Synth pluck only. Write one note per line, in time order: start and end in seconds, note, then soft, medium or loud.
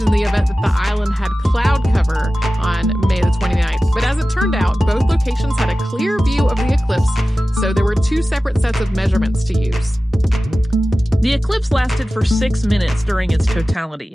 1.65 1.83 A2 loud
1.85 2.23 A2 medium
2.24 2.43 A2 medium
2.44 2.62 A2 medium
2.64 3.02 A2 medium
2.83 3.23 A3 medium
3.03 3.21 A2 medium
3.23 3.41 A2 loud
3.43 3.81 A2 medium
3.82 4.00 A2 medium
4.02 4.20 A2 medium
4.21 4.60 A2 medium
4.41 4.81 A3 medium
4.61 4.79 A2 medium
4.81 4.99 A2 loud
5.00 5.39 A2 medium
5.40 5.58 A2 medium
5.60 5.78 A2 medium
5.79 6.18 A2 medium
5.99 6.39 A3 medium
6.19 6.37 A2 medium
6.38 6.57 A2 loud
6.58 6.97 A2 medium
6.98 7.16 A2 medium
7.18 7.36 A2 medium
7.37 7.75 A2 medium
7.57 7.96 A3 medium
7.77 7.95 A2 medium
7.97 8.15 A2 medium
8.16 8.54 A2 medium
8.56 8.74 A2 medium
8.75 8.94 A2 medium
8.95 9.33 A2 medium
9.15 9.54 A3 medium
9.35 9.53 A2 medium
9.54 9.73 A2 loud
9.74 10.12 A2 medium
10.13 10.32 A2 medium
10.33 10.52 A2 medium
10.53 10.91 A2 medium
10.73 11.12 A3 medium
10.93 11.11 A2 medium
11.12 11.31 A2 loud
11.32 11.70 A2 medium
11.71 11.90 A2 medium
11.91 12.10 A2 medium
12.11 12.49 A2 medium
12.31 12.70 A3 medium
12.50 12.69 A2 medium
12.70 12.88 A2 loud
12.90 13.28 A2 medium
13.29 13.48 A2 medium
13.49 13.67 A2 medium
13.69 13.74 A2 medium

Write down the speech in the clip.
in the event that the island had cloud cover on May the 29th. But as it turned out, both locations had a clear view of the eclipse, so there were two separate sets of measurements to use. The eclipse lasted for six minutes during its totality,